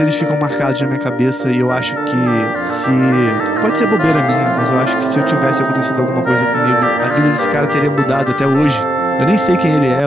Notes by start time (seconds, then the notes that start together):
Already playing: D4 A#4 D5
0.18 A#2 D4 A4 A#4
0.49 A#2 D4 G4 A#4
0.79 A#2 D4 F4 A#4
1.09 A#2 D4 G4 A#4
1.39 A#2 D4 G4 A#4
1.68 F2 A#2 D4 A#4 D5
1.83 A#2
1.97 D3 A4
2.12 F3
2.25 D3 G4
2.40 A#2
2.55 F2 F4
2.69 A#2 A4
2.83 G2 D#4 G4 D#5
2.99 A#2 F4
3.12 D#3 G4
3.27 A#2
3.40 G2 A4
3.56 A#2 F4
3.69 D#3 G4
3.84 A#2
3.98 A2 C4 F4 F5
4.14 C3 G4
4.29 D#3 A4
4.43 F3 F4
4.55 D#3 G4 D5
4.71 C3
4.85 A2 F4
4.99 C3
5.13 D#3 D#4 C5
5.28 F3
5.41 D#3 F5
5.56 C3
5.69 A2 D#5
5.84 C3
5.96 D#3 C5
6.12 F3
6.26 F2 A#2 A#3 A#4 D5
6.39 A#2
6.53 D3 A4
6.67 A#2
6.81 F2 G4
6.96 A#2 D#4
7.10 D3 F4
7.26 A#2
7.39 G2 G4 A#4
7.53 A#2
7.67 D3 G4
7.82 A#2
7.96 G2 A4 D5
8.10 A#2 F4
8.25 D3 G4
8.41 A#2
8.55 F2 C4 A4 F5
8.69 A2
8.83 C3
8.99 F3
9.14 C3
9.29 A2
9.44 F2
9.58 A2
9.74 C3
9.87 F3